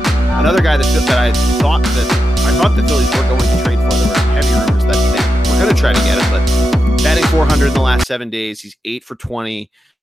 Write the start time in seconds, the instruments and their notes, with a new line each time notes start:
Already playing: ambient pad B3 F#4 D5, analog synth pad D5 F#5
0.06 kick, clap
0.32 analog synth bass B1
0.46 high conga
0.57 analog synth pad D6, kick
0.83 analog synth bass B1, open hi-hat
1.08 ambient pad E5, kick, clap
1.34 analog synth bass B1, open hi-hat
1.60 kick
1.85 analog synth bass B1, clap, open hi-hat, high conga
2.11 kick, clap
2.37 analog synth bass B1, open hi-hat
2.63 kick
2.76 high conga
2.88 analog synth bass B1, open hi-hat
3.14 kick, clap
3.40 analog synth bass B1, kick, open hi-hat
3.54 low conga
3.65 kick
3.91 analog synth bass B1, open hi-hat
4.05 high conga
4.16 kick, clap
4.42 analog synth bass B1, open hi-hat
4.56 high conga
4.68 analog synth pad C#6, kick
4.93 analog synth bass B1, open hi-hat
5.19 kick, clap
5.45 analog synth bass B1, open hi-hat
5.70 kick
5.96 analog synth bass B1, clap, open hi-hat, high conga
6.21 kick, clap
6.47 analog synth bass B1, open hi-hat
6.73 kick
6.87 high conga
6.98 analog synth bass B1, open hi-hat
7.24 kick, clap
7.50 analog synth bass B1, kick, open hi-hat
7.64 low conga
7.75 kick